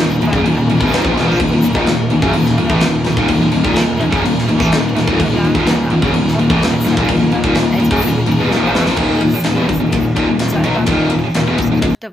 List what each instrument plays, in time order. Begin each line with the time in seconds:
Already playing: distorted electric guitar D#2 A#2
0.00 picked electric bass D#1
0.19 picked electric bass D#1, distorted electric guitar D#2 A#2, crash
0.31 picked electric bass F#1, distorted electric guitar F#2 C#3, kick
0.42 picked electric bass D#1, distorted electric guitar D#2 A#2, crash
0.47 distorted electric guitar D#2 A#2
0.66 distorted electric guitar D#2 A#2, crash
0.71 picked electric bass D#1, distorted electric guitar D#2 A#2
0.78 picked electric bass E1, distorted electric guitar E2 B2, kick
0.82 distorted electric guitar E2 B2
0.91 picked electric bass D#1, distorted electric guitar D#2 A#2, snare, crash
0.95 distorted electric guitar D#2 A#2
1.01 distorted electric guitar A#2 F3, kick
1.05 picked electric bass A#1, distorted electric guitar A#2 F3
1.13 distorted electric guitar E2 B2
1.17 picked electric bass E1, distorted electric guitar E2 B2, snare, crash
1.25 picked electric bass A#1, distorted electric guitar A#2 F3
1.30 distorted electric guitar A#2
1.38 picked electric bass D#1, distorted electric guitar D#2 A#2, kick, crash
1.50 picked electric bass D#1, distorted electric guitar D#2 A#2
1.62 picked electric bass D#1, distorted electric guitar D#2 A#2, crash
1.74 picked electric bass D#1, distorted electric guitar D#2 A#2, kick
1.86 picked electric bass D#1, distorted electric guitar D#2 A#2, snare, crash
2.10 picked electric bass D#1, distorted electric guitar D#2 A#2, crash
2.21 picked electric bass F#1, distorted electric guitar F#2 C#3, kick
2.33 distorted electric guitar D#2 A#2, crash
2.38 picked electric bass D#1
2.46 snare
2.57 distorted electric guitar D#2 A#2, crash
2.61 picked electric bass D#1
2.69 picked electric bass A1, distorted electric guitar A2 E3, kick
2.81 distorted electric guitar D#2 A#2, snare, crash
2.85 picked electric bass D#1
3.04 distorted electric guitar D#2 A#2, snare, crash
3.09 picked electric bass D#1
3.17 picked electric bass D#1, distorted electric guitar D#2 A#2, kick
3.28 picked electric bass D#1, distorted electric guitar D#2 A#2, kick, crash
3.42 picked electric bass D#1, distorted electric guitar D#2 A#2
3.52 picked electric bass D#1, distorted electric guitar D#2 A#2, crash
3.64 picked electric bass D#1, distorted electric guitar D#2 A#2, kick
3.76 picked electric bass D#1, distorted electric guitar D#2 A#2, snare, crash
4.00 picked electric bass D#1, distorted electric guitar D#2 A#2, crash
4.12 picked electric bass F#1, distorted electric guitar F#2 C#3, kick
4.24 picked electric bass D#1, distorted electric guitar D#2 A#2, crash
4.38 snare
4.49 picked electric bass D#1, distorted electric guitar D#2 A#2, crash
4.58 picked electric bass A1, distorted electric guitar A2 E3, kick
4.62 distorted electric guitar A2 E3
4.72 picked electric bass D#1, distorted electric guitar D#2 A#2, snare, crash
4.96 picked electric bass D#1, distorted electric guitar D#2 A#2, snare, crash
5.08 picked electric bass D#1, distorted electric guitar D#2 A#2, kick
5.20 picked electric bass D#1, distorted electric guitar D#2 A#2, kick, crash
5.32 picked electric bass D#1, distorted electric guitar D#2 A#2
5.44 picked electric bass D#1, distorted electric guitar D#2 A#2, crash
5.55 picked electric bass D#1, distorted electric guitar D#2 A#2, kick
5.66 picked electric bass D#1, distorted electric guitar D#2 A#2, snare, crash
5.90 picked electric bass D#1, distorted electric guitar D#2 A#2, crash
6.02 picked electric bass F#1, distorted electric guitar F#2 C#3, kick
6.14 picked electric bass D#1, distorted electric guitar D#2 A#2, crash
6.28 snare
6.38 picked electric bass D#1, distorted electric guitar D#2 A#2, crash
6.50 picked electric bass A1, distorted electric guitar A2 E3, kick
6.62 picked electric bass D#1, distorted electric guitar D#2 A#2, snare, crash
6.85 picked electric bass D#1, distorted electric guitar D#2 A#2, snare, crash
6.97 picked electric bass D#1, distorted electric guitar D#2 A#2, kick
7.09 picked electric bass D#1, distorted electric guitar D#2 A#2, kick, crash
7.20 picked electric bass D#1, distorted electric guitar D#2 A#2
7.32 picked electric bass D#1, distorted electric guitar D#2 A#2, crash
7.44 picked electric bass D#1, distorted electric guitar D#2 A#2, kick
7.55 picked electric bass D#1, distorted electric guitar D#2 A#2, snare, crash
7.80 picked electric bass D#1, distorted electric guitar D#2 A#2, crash
7.91 picked electric bass F#1, distorted electric guitar F#2 C#3, kick
8.02 picked electric bass D#1, distorted electric guitar D#2 A#2, crash
8.26 picked electric bass D#1, distorted electric guitar D#2 A#2, crash
8.38 picked electric bass E1, distorted electric guitar E2 B2
8.50 picked electric bass D#1, distorted electric guitar D#2 A#2, snare
8.62 picked electric bass A#1, distorted electric guitar A#2 F3
8.73 picked electric bass E1, distorted electric guitar E2 B2, snare
8.86 picked electric bass A#1, distorted electric guitar A#2 F3, snare
8.96 picked electric bass D#1, distorted electric guitar D#2 A#2 D#3, kick, crash
9.21 picked electric bass D#1, distorted electric guitar D#2 A#2, ride
9.35 muted picked electric bass stroke, muted distorted electric guitar stroke
9.44 picked electric bass D#1, distorted electric guitar D#2 A#2, snare, ride
9.55 picked electric bass E1, distorted electric guitar E2 B2
9.68 picked electric bass D#1, distorted electric guitar D#2 A#2, kick, ride
9.80 picked electric bass D#1, distorted electric guitar D#2 A#2
9.91 picked electric bass D#1, distorted electric guitar D#2 A#2, kick, ride
10.15 picked electric bass D#1, distorted electric guitar D#2 A#2, kick, ride
10.28 picked electric bass D#1, distorted electric guitar D#2 A#2
10.39 snare, ride
10.53 picked electric bass D#1, distorted electric guitar D#2 A#2
10.64 picked electric bass B1, distorted electric guitar B2 F#3, ride
10.77 picked electric bass D#1, distorted electric guitar D#2 A#2
10.86 picked electric bass D#1, distorted electric guitar D#2 A#2 D#3, kick, ride
11.10 picked electric bass D#1, distorted electric guitar D#2 A#2, ride
11.24 muted distorted electric guitar stroke, muted picked electric bass stroke
11.34 picked electric bass D#1, distorted electric guitar D#2 A#2, snare, ride
11.46 picked electric bass E1, distorted electric guitar E2 B2
11.58 picked electric bass D#1, distorted electric guitar D#2 A#2, kick, ride
11.71 picked electric bass D#1, distorted electric guitar D#2 A#2
11.82 picked electric bass D#1, distorted electric guitar D#2 A#2, kick, ride